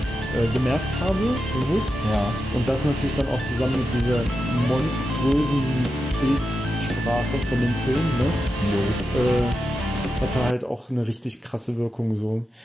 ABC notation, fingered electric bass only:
X:1
M:4/4
L:1/8
Q:1/4=114
K:Dm
V:1 name="Fingered electric bass" clef=bass
D,,, D,,, D,,, D,,, D,,, D,,, G,,, D,,, | D,,, D,,, D,,, D,,, D,,, D,,, D,,, ^G,,, | A,,, A,,, A,,, A,,, A,,, A,,, D,, A,,, | A,,, A,,, A,,, A,,, A,,, A,,, A,,, A,,, |
D,,, D,,, D,,, D,,, D,,, D,,, D,,, D,,, |]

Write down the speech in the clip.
äh, gemerkt habe, bewusst. Ja. Und das natürlich dann auch zusammen mit dieser monströsen Bildsprache von dem Film, ne? Jo. Äh, hatte halt auch eine richtig krasse Wirkung so.